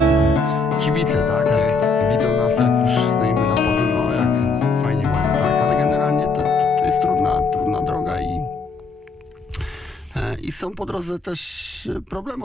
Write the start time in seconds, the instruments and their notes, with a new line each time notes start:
Already playing: fingered electric bass C#2, steel-string acoustic guitar E3 A3 A4
0.00 steel-string acoustic guitar C#4, five-string banjo E4
0.36 steel-string acoustic guitar D3
0.71 steel-string acoustic guitar F#3
1.09 steel-string acoustic guitar D4
1.46 steel-string acoustic guitar A4
1.82 steel-string acoustic guitar A3
2.20 steel-string acoustic guitar D4
2.57 steel-string acoustic guitar B2
2.96 steel-string acoustic guitar F#3
3.36 steel-string acoustic guitar C#4
3.56 steel-string acoustic guitar D#4
3.77 steel-string acoustic guitar A2
4.18 steel-string acoustic guitar B2
4.61 steel-string acoustic guitar C#3
5.04 steel-string acoustic guitar D3
5.14 steel-string acoustic guitar F#3
5.24 steel-string acoustic guitar A3
5.34 steel-string acoustic guitar D4
5.44 steel-string acoustic guitar F#4
6.39 steel-string acoustic guitar A4
6.45 steel-string acoustic guitar F#5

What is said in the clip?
e, kibice, tak? Tak. E, Widzą nas, jak już stoimy na podium, o jak fajnie mają, tak? Ale generalnie to, to, to jest trudna, trudna droga i e, i są po drodze też e, problemy.